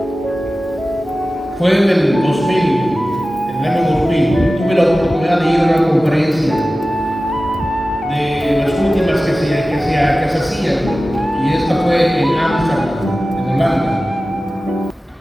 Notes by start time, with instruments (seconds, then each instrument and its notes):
Already playing: synth keys C#4 E4 F#4 G#4 A4
0.23 flute C#5
0.78 flute E5
1.05 flute F#5
2.10 synth keys G#3 B3 D#4, flute A5
2.15 synth keys F#4 A#4
2.42 flute A5
2.96 flute B5
3.24 flute G#5
3.66 flute F#5
4.05 flute E5
4.28 synth keys G3 D4 E4
4.33 synth keys F#3 B4, flute D5
4.60 flute E5
5.14 flute F#5
5.42 flute G5
6.47 synth keys A3 C#4 E4, flute A5
6.51 synth keys F#4 A4
6.78 flute A5
7.32 flute B5
7.60 flute A5
8.02 flute F#5
8.42 flute E5
8.65 synth keys C#4 E4 G#4, flute E5
8.69 synth keys F#4 G#4
8.77 synth keys A4
8.96 flute C#5
9.51 flute E5
9.72 flute A5
9.78 flute F#5
10.83 synth keys G#3 B3 D#4, flute G#5
10.87 synth keys F#4 A#4
11.14 flute A5
11.69 flute F#5
12.23 flute B5
12.48 synth keys G#3 B3 D#4 F#4 B4, flute A5
12.78 flute G#5
13.01 synth keys G3 D4 E4, flute G5
13.06 synth keys F#3 B4
14.66 synth keys G3 D4 E4 F#4 B4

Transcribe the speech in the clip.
fue en el 2000, en el año 2000, tuve la oportunidad de ir a una conferencia de las últimas que se, que se, hacían y esta fue en Ámsterdam, en Holanda.